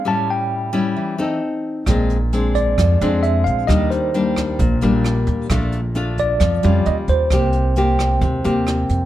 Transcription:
<<
  \new Staff \with { instrumentName = "Tine electric piano" } { \time 4/4 \key bes \lydian \tempo 4 = 132 a''8 g''2 r4. | r4. d''4. e''8 f''8 | ees''8 c''2 r4. | r4. d''4. ees''8 c''8~ |
c''2. r4 | }
  \new Staff \with { instrumentName = "Nylon-string guitar" } { \time 4/4 \key bes \lydian << { <g cis' e'>4. <g cis' e'>4 <c' ees' a'>4. | <aes c' d'>8 r8 <aes c' d'>4. <aes c' d'>4. | <g bes d'>4 <g bes d'>4 r8 <g bes d'>4. | <a d' f'>8 r8 <a d' f'>4 r8 <g des' f'>4. |
<bes c' g'>4 <bes c' g'>4. <bes c' g'>4. | } \\ { a,2 e4 r4 | bes,2 f2 | ees2 bes,2 | bes,2 f4 r4 |
c2 c2 | } >> }
  \new Staff \with { instrumentName = "Upright bass" } { \clef bass \time 4/4 \key bes \lydian r1 | bes,,2 f,8 f,4 bes,,8 | ees,2 bes,,8 bes,,4 ees,8 | bes,,2 f,8 f,8 ees,8 ees,8 |
c,2 ees,8 ees,4 f,8 | }
  \new DrumStaff \with { instrumentName = "Drums" } \drummode { \time 4/4 r4 r4 r4 r4 | <hh bd ss>8 hh8 hh8 <hh bd>8 <hh bd ss>8 hh8 hh8 <hh bd>8 | <hh bd ss>8 hh8 hh8 <hh bd ss>8 <hh bd>8 hh8 <hh ss>8 <hh bd>8 | <hh bd ss>8 hh8 hh8 <hh bd>8 <hh bd ss>8 hh8 hh8 <hh bd>8 |
<hh bd ss>8 hh8 hh8 <hh bd ss>8 <hh bd>8 hh8 <hh ss>8 <hh bd>8 | }
>>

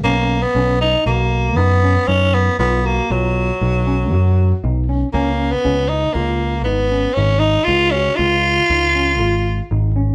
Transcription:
<<
  \new Staff \with { instrumentName = "Tine electric piano" } { \time 5/4 \key ces \lydian \tempo 4 = 118 des'4 des'8 dis'8 fis'4 dis'8 des'8 dis'4 | f'8 fis'8 f'4 dis'8 des'8 fis'4 dis'8 des'8 | des'4 des'8 ees'8 f'4 ees'8 des'8 ees'4 | f'8 ges'8 f'4 ees'8 des'8 f'4 ees'8 des'8 | }
  \new Staff \with { instrumentName = "Tenor saxophone" } { \time 5/4 \key ces \lydian ais8. b8. dis'8 ais4 b4 des'8 b8 | b8 ais8 fis2. r4 | bes8. ces'8. ees'8 bes4 ces'4 des'8 ees'8 | f'8 des'8 f'2. r4 | }
  \new Staff \with { instrumentName = "Picked electric bass" } { \clef bass \time 5/4 \key ces \lydian b,,4 b,,4 b,,4 fis,4 fis,4 | b,,4 b,,4 b,,4 fis,4 b,,4 | des,4 des,4 des,4 aes,,4 aes,,4 | des,4 des,4 des,4 aes,,4 aes,,4 | }
>>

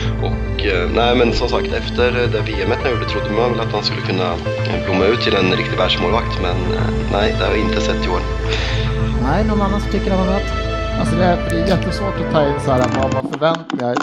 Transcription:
<<
  \new Staff \with { instrumentName = "Analog synth lead" } { \time 4/4 \key a \minor \tempo 4 = 109 r1 | r8 a'8 d''8 c''4 r4. | c''8 d''4. c''8 c''4 r8 | r4 e''8 c''4. r4 |
r2 r8 e''4. | d''4. c''8 b'8 a'8 d''8 c''8 | }
  \new Staff \with { instrumentName = "String machine" } { \time 4/4 \key a \minor << { g'1~ | g'1 | a'1~ | a'1~ |
a'1~ | a'1 | } \\ { <c a>1~ | <c a>1~ | <c a>1~ | <c a>1~ |
<c a>1~ | <c a>1 | } >> }
  \new Staff \with { instrumentName = "Synth arpeggio sound" } { \clef bass \time 4/4 \key a \minor a,16 a,16 c,16 g,16 e,16 a,16 e,16 a,16 a,16 a,16 c,16 g,16 e,16 a,16 e,16 a,16 | a,16 a,16 c,16 g,16 e,16 a,16 e,16 a,16 a,16 a,16 a,16 e16 a,16 a,16 a,16 d,16 | a,16 a,16 c,16 g,16 e,16 a,16 e,16 a,16 a,16 a,16 c,16 g,16 e,16 a,16 e,16 a,16 | a,16 a,16 c,16 g,16 e,16 a,16 e,16 a,16 a,16 a,16 c,16 g,16 e,16 a,16 e,16 a,16 |
a,16 a,16 c,16 g,16 e,16 a,16 e,16 a,16 a,16 a,16 c,16 g,16 e,16 a,16 e,16 a,16 | a,16 a,16 c,16 g,16 e,16 a,16 e,16 a,16 a,16 a,16 c,16 g,16 e,16 a,16 e,16 a,16 | }
  \new Staff \with { instrumentName = "Analog synth bass" } { \clef bass \time 4/4 \key a \minor a,,1~ | a,,1 | a,,1~ | a,,1~ |
a,,1~ | a,,1 | }
>>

